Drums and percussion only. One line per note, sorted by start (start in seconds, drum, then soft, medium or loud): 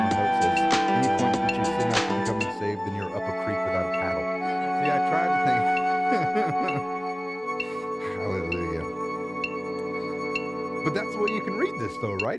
0.11 kick medium
0.11 shaker soft
0.42 shaker medium
0.57 claves medium
0.57 shaker soft
0.72 kick loud
0.72 clap loud
0.72 shaker soft
1.03 shaker medium
1.18 shaker soft
1.34 kick loud
1.34 shaker soft
1.49 claves medium
1.65 shaker medium
1.80 shaker soft
1.90 shaker soft
1.95 clap loud
1.95 shaker soft
2.01 shaker soft
2.26 shaker medium
2.41 claves medium
2.41 shaker soft
3.02 claves medium
3.94 claves medium
4.85 claves medium
5.77 claves medium
6.68 claves medium
7.60 claves medium
8.52 claves medium
9.44 claves medium
10.35 claves medium
11.28 claves medium
12.19 claves medium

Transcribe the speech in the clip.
my note says. Any point that you sin after becoming saved, then you're up a creek without a paddle. See, I tried to think. Hallelujah. But that's the way you can read this, though, right?